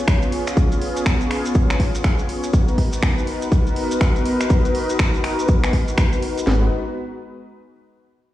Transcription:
Already playing: B3 C#4 F4 G#4 C#5
0.08 finger snap, kick, closed hi-hat, maracas
0.22 closed hi-hat, maracas
0.32 open hi-hat
0.47 finger snap, closed hi-hat, maracas
0.57 kick, closed hi-hat, maracas
0.72 closed hi-hat, maracas
0.81 open hi-hat
0.97 closed hi-hat, maracas
1.06 finger snap, kick, closed hi-hat, maracas
1.21 maracas
1.31 finger snap, open hi-hat
1.45 closed hi-hat, maracas
1.55 kick, closed hi-hat, maracas
1.70 finger snap, closed hi-hat, maracas
1.80 kick, open hi-hat
1.95 closed hi-hat, maracas
2.04 finger snap, kick, closed hi-hat, maracas
2.19 closed hi-hat, maracas
2.29 open hi-hat
2.43 closed hi-hat, maracas
2.53 B3 D#4 F#4 A#4 B4, kick, closed hi-hat, maracas
2.68 closed hi-hat, maracas
2.78 kick, open hi-hat
2.93 closed hi-hat, maracas
3.03 finger snap, kick, closed hi-hat, maracas
3.18 maracas
3.27 open hi-hat
3.42 closed hi-hat, maracas
3.52 kick, closed hi-hat, maracas
3.67 closed hi-hat, maracas
3.76 open hi-hat
3.91 closed hi-hat, maracas
4.01 finger snap, kick, closed hi-hat, maracas
4.16 closed hi-hat, maracas
4.26 open hi-hat
4.41 finger snap, closed hi-hat, maracas
4.50 kick, closed hi-hat, maracas
4.65 closed hi-hat, maracas
4.75 open hi-hat
4.89 closed hi-hat, maracas
4.99 finger snap, kick, closed hi-hat, maracas
5.14 closed hi-hat, maracas
5.24 finger snap, open hi-hat
5.39 closed hi-hat, maracas
5.48 kick, closed hi-hat, maracas
5.64 finger snap, closed hi-hat, maracas
5.73 kick, open hi-hat
5.88 closed hi-hat, maracas
5.98 finger snap, kick, closed hi-hat, maracas
6.13 closed hi-hat, maracas
6.22 open hi-hat
6.38 closed hi-hat, maracas
6.47 G#1 G#3 B3 D#4 F#4 B4, snare, clap

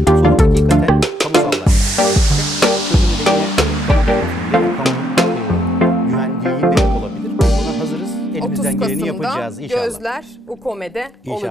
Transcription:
0.07 D#2 D4 F4 G4, closed hi-hat
0.24 D3 F3 A3 D4 F4
0.39 D2 A4, kick, closed hi-hat
0.57 closed hi-hat
0.71 D3 F3 A3 D4 F4, closed hi-hat
0.88 D2 G4, cross-stick
1.02 snare, closed hi-hat
1.20 snare, closed hi-hat
1.34 D3 F3 A3 D4 F4, snare, closed hi-hat
1.52 snare
1.66 G2 G3 A#3 D4, kick, downlifter
1.98 G3 A#3 D4 G4
2.16 kick
2.30 D2
2.62 G3 A#3 D4 G4, cross-stick, snare
2.94 G2, kick
3.26 G3 A#3 D4 G4, snare
3.58 D2, cross-stick, snare
3.90 D4 G4, kick
4.08 G3 A#3 D4 G4
4.22 F2 F3 A3 C4
4.54 F3 A3 C4 F4
4.85 C3, snare
5.17 F3 A3 C4 F4, cross-stick, snare
5.50 F2
5.81 F3 A3 C4 F4
6.13 C3
6.45 C4 F4
6.63 F3 A3 C4 F4
6.75 G3 A#3 D4 G4, kick, snare
7.39 G3 A#3 D4, kick, crash
7.43 G4

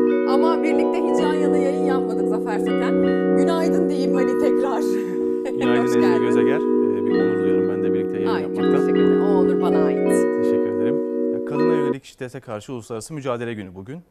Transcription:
Already playing: B3 D#4 F#4 A#4
0.07 B3 D#4 F#4
0.11 C#5
0.46 B4 F#5
0.70 D#5 G#5
0.83 F#5 B5
1.08 B4 F#5
1.18 F#3 C#4 D#4 F#4
1.22 A#4
2.66 F#3 C#4 D#4 F#4
2.70 C#5
3.03 F#3 C#4 D#4 F#4
3.07 A#4
4.14 B3 D#4 F#4
4.18 A#4
5.63 B3 D#4 F#4
5.67 A#4
5.99 B3 D#4 F#4
6.03 G#4
7.10 F#3 C#4 D#4 E4
7.14 A#4
7.20 F#4
8.59 F#3 C#4 D#4 F#4
8.63 G#4
8.95 F#3 C#4 D#4 F#4
8.99 G#4
9.60 C#5 F#5
9.72 A#4 D#5
9.97 F#4 C#5
10.06 B3 D#4 F#4
10.10 A#4
11.55 B3 D#4 F#4
11.59 A#4

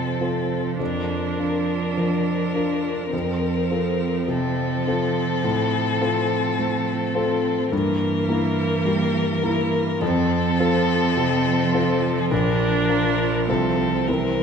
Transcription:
Already playing: F2 C3 F3 C4 F4 A4
0.21 C4 F4 A4
0.80 F2 D4 A#4
1.39 D4 F4 A#4
1.97 F3
2.54 D4 F4 A#4
3.12 F2 F3 C4
3.70 C4 F4 A4
4.28 C3 A4
4.87 C4 F4 A4
5.44 A2
6.01 C4 F4 A4
6.59 A3
7.15 C4 F4 A4
7.71 G2 E3 A#3 A#4
8.29 A#3 E4 A#4
8.85 G3
9.43 A#3 E4 A#4
10.01 F2 F3 C4 A4
10.59 C4 F4 A4
11.17 C3
11.74 C4 F4 A4
12.31 A#1 D4 A#4
12.89 F4 A#4
13.48 C2 C4 F4 A4
14.08 C2 E3 C4 E4 A#4

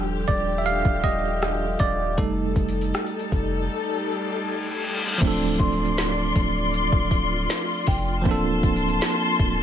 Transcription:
Already playing: D#1 D3 F3 G3 D4 G4
0.28 D#1 D5, kick, closed hi-hat
0.58 E5
0.66 F5, closed hi-hat
0.85 D#1, kick
1.04 D#5, kick, closed hi-hat
1.42 cross-stick, closed hi-hat
1.79 D#1 D5, kick, closed hi-hat
2.18 F1 G3 A3 D#4 A4, kick, closed hi-hat
2.56 F1, kick, closed hi-hat
2.69 closed hi-hat
2.81 closed hi-hat
2.94 cross-stick, closed hi-hat
3.07 closed hi-hat
3.19 closed hi-hat
3.32 F1, kick, closed hi-hat
3.70 reverse cymbal
5.18 D1 F3 A3 F4 D5 C6, kick, closed hi-hat, crash, impact
5.23 C4 D4
5.27 A4
5.60 D1 C6, kick, closed hi-hat
5.72 closed hi-hat
5.85 closed hi-hat
5.98 snare, closed hi-hat
6.36 D1, kick, closed hi-hat
6.74 closed hi-hat
6.92 D1, kick
7.11 kick, closed hi-hat
7.49 snare, closed hi-hat
7.87 F1 G5, kick, open hi-hat
8.22 F3 A#3, kick, closed hi-hat
8.26 D1 A#3 C4 D4 A5 C6
8.31 A4
8.63 D1, kick, closed hi-hat
8.76 closed hi-hat
8.89 closed hi-hat
9.01 snare, closed hi-hat
9.40 D1, kick, closed hi-hat

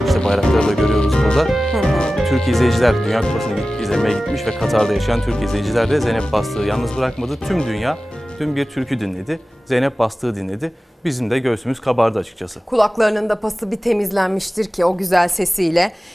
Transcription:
Already playing: A#4 D5
0.08 F2, cowbell, high conga, low timbale, long guiro
0.43 D2 D4 F4 A#4, cowbell, high conga, low conga, low timbale, short guiro
0.61 low timbale, short guiro
0.78 C2 D#4 G4, cowbell, high conga, long guiro
1.12 C4 D#4 G4 A#4, cowbell, high conga, short guiro
1.30 short guiro
1.45 D#2 G4 C5, cowbell, high conga, long guiro
1.82 C2 C4 D#4 G4 D5, cowbell, high conga, low timbale, short guiro
2.00 short guiro
2.17 F2 G#4 C5, cowbell, high conga, long guiro
2.52 C4 F4 G#4 A#4, cowbell, high conga, short guiro
2.71 low conga, short guiro
2.87 G#2 F4 G#4, cowbell, high conga, long guiro
3.05 G4 A#4
3.22 F2 C4 F4 G#4 C5, cowbell, high conga, low conga, short guiro
3.40 short guiro
3.51 G4 A#4
3.56 A#1 F4 G#4, cowbell, high conga, long guiro
3.91 A#3 D4 F4 A#4, cowbell, high conga, short guiro
4.09 short guiro
4.26 D2 F4 C5, cowbell, high conga, long guiro
4.61 A#1 A#3 D4 F4 A#4 D5, cowbell, high conga, short guiro
4.79 short guiro
4.96 G1 G4 B4, cowbell, high conga, long guiro
5.30 B3 D4 G4, cowbell, high conga, short guiro
5.49 short guiro
5.65 B1 D4 F4, cowbell, high conga, long guiro
5.83 G2
6.01 F2 B3 D4 G4 B4, cowbell, high conga, low conga, short guiro
6.18 D2, short guiro
6.36 C2 D#4 G4, cowbell, high conga, long guiro
6.71 C4 D#4 G4 A#4, cowbell, high conga, short guiro
6.90 short guiro
7.06 D#2, cowbell, high conga, long guiro
7.41 C2 C4 D#4 G4 D5, cowbell, high conga, short guiro
7.59 G#4 C5, short guiro
7.77 F2, cowbell, long guiro
8.10 C4 F4 G#4 A#4, cowbell, high conga, short guiro
8.28 low conga, short guiro
8.45 G#2 F4 G#4, cowbell, high conga, long guiro
8.80 F2 C4 F4 G#4 C5, cowbell, high conga, low conga, short guiro
8.99 short guiro
9.14 A#1 D4 F4, cowbell, high conga, long guiro
9.50 D4 F4 A#4, cowbell, high conga, short guiro
9.69 short guiro
9.84 D2 F4 C5, cowbell, high conga, long guiro
10.02 G#4 C5
10.20 A#1 D4 F4 A#4, cowbell, high conga, short guiro
10.38 short guiro
10.55 C2 G4 C5, cowbell, high conga, long guiro
10.90 D#4 G4 C5, cowbell, high conga, short guiro
11.08 low conga, short guiro
11.25 D#2, cowbell, high conga, long guiro
11.43 high conga, high timbale
11.59 C2 D#4 G4 C5, cowbell, low timbale, short guiro
11.78 low conga, low timbale, short guiro

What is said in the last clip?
İşte bayrakları da görüyoruz burada. Hı hı. Türk izleyiciler Dünya Kupası'nı git, izlemeye gitmiş ve Katar'da yaşayan Türk izleyiciler de Zeynep Bastık'ı yalnız bırakmadı. Tüm dünya dün bir türkü dinledi. Zeynep Bastık'ı dinledi. Bizim de göğsümüz kabardı açıkçası. Kulaklarının da pası bir temizlenmiştir ki o güzel sesiyle.